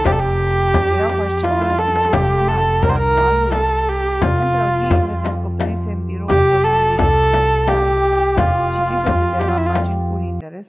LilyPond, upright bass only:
\new Staff \with { instrumentName = "Upright bass" } { \clef bass \time 3/4 \tempo 4 = 86 f,,4 f,2 | f,,4 c,2 | f,,4 f,2 | f,,4 c,2 |
f,,4 f,2 | }